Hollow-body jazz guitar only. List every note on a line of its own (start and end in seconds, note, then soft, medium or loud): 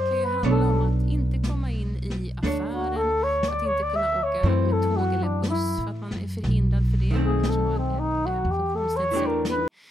0.00 0.44 A#3 soft
0.00 0.44 E4 soft
0.00 0.43 A4 soft
0.44 4.44 B3 soft
0.44 2.41 D4 soft
0.44 2.43 A4 soft
0.44 2.45 C#5 soft
2.43 4.43 D4 soft
2.43 4.44 A4 soft
2.43 4.45 C#5 soft
4.44 6.44 E3 soft
4.44 6.45 A3 soft
4.44 6.45 C4 medium
7.11 8.45 D#3 medium
7.11 8.46 A3 medium
7.16 8.47 C4 medium
9.11 9.68 E3 medium
9.11 9.68 A3 medium
9.11 9.68 D4 medium
9.17 9.68 G4 medium